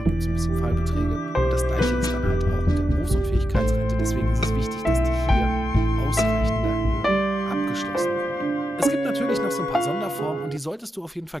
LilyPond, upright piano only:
\new Staff \with { instrumentName = "Upright piano" } { \time 4/4 \key a \minor \tempo 4 = 68 e8 g'8 d'8 g'8 b8 g'8 d'8 g'8 | a8 e'8 a8 e'8 a8 e'8 a8 e'8 | g8 d'8 f'8 d'8 des8 aes'8 f'8 aes'8 | }